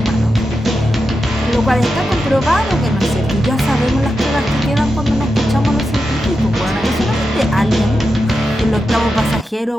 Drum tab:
HH |o-o-o-o-o-o-o-o-|o-o-o-o-o-o-o-o-|o-o-o-o-o-o-----|o-o-o-o-o-o-o-o-|
SD |----o-------o---|----o-------o---|----o-------o-oo|----o-------o---|
BD |o-o---ooo-o---o-|--o---ooo-o---oo|o-o---ooo-o-----|--o---ooo-o---oo|